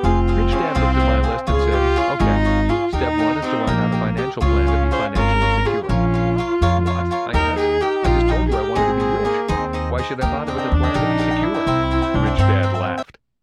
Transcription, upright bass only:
X:1
M:6/8
L:1/8
Q:3/8=83
K:Ab
V:1 name="Upright bass" clef=bass
F,,,3 C,,3 | D,,3 A,,,3 | E,,3 B,,,3 | D,,3 A,,,3 |
B,,,3 F,,3 | E,,3 B,,,3 | A,,,3 E,,3 | [K:Eb] E,,2 E,, B,,,3 |
C,,2 C,, G,,3 |]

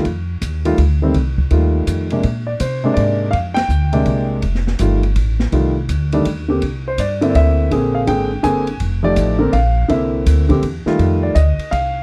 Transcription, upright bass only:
X:1
M:3/4
L:1/8
Q:"Swing" 1/4=164
K:Bb
V:1 name="Upright bass" clef=bass
F,,2 E,,2 D,,2 | C,,2 E,,2 F,,2 | B,,2 C,2 _A,,2 | F,,2 D,,2 C,,2 |
F,,,2 G,,,2 A,,,2 | C,,2 D,,2 E,,2 | C,,2 G,,2 D,,2 | B,,,2 _A,,,2 G,,,2 |
F,,,2 A,,,2 B,,,2 | C,,2 D,,2 =E,, z | F,,2 D,, z C,,2 |]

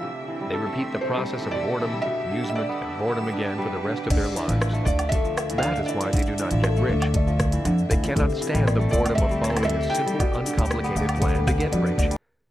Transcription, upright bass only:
X:1
M:4/4
L:1/16
Q:1/4=118
K:Ddor
V:1 name="Upright bass" clef=bass
z16 | z16 | D,, z2 A,,,2 z D,,6- D,, z3 | z3 A,,,2 z D,,4- D,, z F,, z D,, z |
D,, z2 A,,,2 z D,,6- D,, z3 | z3 D,,2 z D,,4- D,, z F,, z D,, z |]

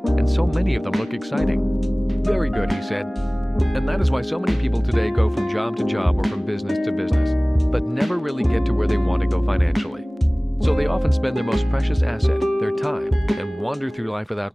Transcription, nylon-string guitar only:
X:1
M:4/4
L:1/16
Q:"Swing 16ths" 1/4=68
K:Fm
V:1 name="Nylon-string guitar"
z16 | A6 F2 F6 E2 | E6 F2 F6 z2 | c3 A A3 G G3 A A4 |]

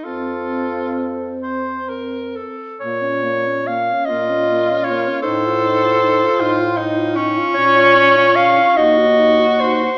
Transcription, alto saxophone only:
X:1
M:6/8
L:1/16
Q:3/8=48
K:Bbm
V:1 name="Alto saxophone"
C8- C2 z2 | B, D B, D B, D B, D B, D B, D | E F E F E F E F E F E F | D F D F D F E G E G E G |]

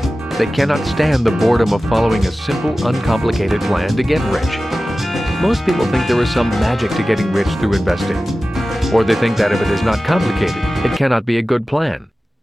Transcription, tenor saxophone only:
X:1
M:4/4
L:1/16
Q:"Swing 16ths" 1/4=109
K:Ebmix
V:1 name="Tenor saxophone"
z16 | z12 z2 C2 | E2 G2 F4 E E2 F4 C- | C2 D4 z8 B,2- |
B,2 D2 F4 E8 |]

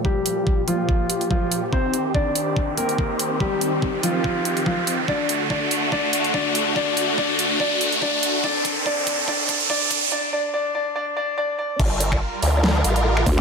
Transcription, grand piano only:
X:1
M:4/4
L:1/8
Q:"Swing 16ths" 1/4=143
K:Gm
V:1 name="Grand piano"
[G,G]3 [F,F]3 [F,F] z | [Cc] z [Dd]3 [B,B]3 | [G,G]3 [F,F]3 [F,F] z | [Dd] z [Dd]2 [Dd] z [Dd]2 |
[Dd] z [Dd]2 [Dd] z [Dd]2 | [Dd] z [Dd] z [Dd] z [Dd] z | [Dd] [Dd] [Dd] [Dd] [Dd] [Dd] [Dd] [Dd] | z8 |]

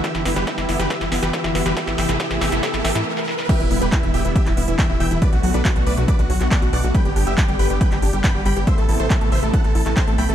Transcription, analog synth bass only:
X:1
M:4/4
L:1/16
Q:1/4=139
K:Em
V:1 name="Analog synth bass" clef=bass
z G,,, G,,, G,,, z G,,, G,,, G,,, z G,,, G,,, G,,, z G,,, G,,, G,,, | z A,,, A,,, A,,, z A,,, A,,, A,,, z A,,, A,,, A,, z4 | z E,,, E,,, E,,, z E,,, E,,, E,,, z E,,, E,,, E,,, z E,,, E,,, E,,, | z B,,, B,,, B,,, z B,,, B,,, B,,, z B,,, B,,, B,,, z B,,, B,,, B,,, |
z G,,, G,,, G,,, z G,,, G,,, G,,, z G,,, G,,, G,,, z G,,, G,,, G,,, | z A,,, A,,, A,,, z A,,, A,,, A,,, z A,,, A,,, A,,, z A,,, B,,, A,,, |]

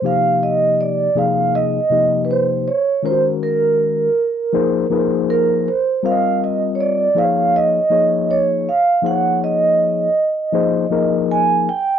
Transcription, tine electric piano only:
X:1
M:4/4
L:1/8
Q:"Swing 16ths" 1/4=80
K:Eb
V:1 name="Tine electric piano"
[C,F,B,EG]3 [C,F,B,EA]2 [C,F,B,EG]2 z | [E,A,_DF_GB]3 z [F,B,EAc] [F,B,EA=Bc]2 z | [G,CFBce]3 [F,B,EAc_d]2 [F,B,EAd]2 z | [F,B,EAc_d]3 z [F,B,EAc] [F,B,EAB]2 z |]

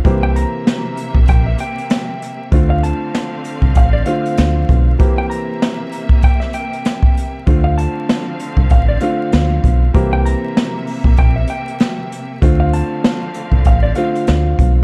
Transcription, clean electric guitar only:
X:1
M:4/4
L:1/16
Q:"Swing 16ths" 1/4=97
K:Dm
V:1 name="Clean electric guitar"
z g b6 g e g6 | z f a6 f d f6 | z g b6 g e g6 | z f a6 f d f6 |
z g b6 g e g6 | z f a6 f d f6 |]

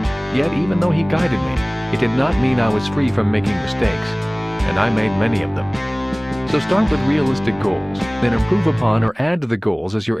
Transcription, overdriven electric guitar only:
X:1
M:6/8
L:1/8
Q:3/8=53
K:C
V:1 name="Overdriven electric guitar" clef=bass
[G,,G,]3 [C,C] [A,,A,]2 | [G,,G,]3 [C,C] [A,,A,]2 | [G,,G,]3 [C,C]2 [A,,A,] | [G,,G,]3 [C,C] [A,,A,]2 |]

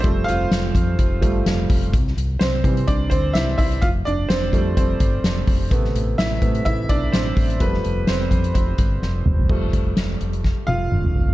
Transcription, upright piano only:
X:1
M:4/4
L:1/8
Q:"Swing 16ths" 1/4=127
K:Flyd
V:1 name="Upright piano"
[Cc] [Ff]6 z | z2 [Cc]2 [Dd] [Cc] [Ee] [Ee] | [Ff] [Dd] [Cc]2 [Cc]2 z2 | z2 [Ee]2 [Ee] [Dd] [Cc]2 |
[B,B]2 [Cc]2 [Cc]3 z | z4 z [Ff]3 |]
V:2 name="Upright piano" clef=bass
[F,G,A,]3 z2 [F,G,A,] z2 | z3 [E,G,C] z4 | z3 [F,G,A,]3 z2 | [C,A,B,] z2 [C,A,B,] z4 |
[F,G,A,]3 z4 z | [F,G,A,]8 |]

